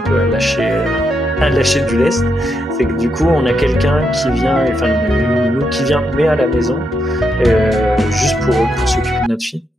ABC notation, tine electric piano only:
X:1
M:7/8
L:1/8
Q:1/4=114
K:F#mix
V:1 name="Tine electric piano"
A,2 C E2 F2 | A,2 C E2 F2 | A,2 C E2 F2 | A,2 C E2 F2 |
B,2 D E2 F2 |]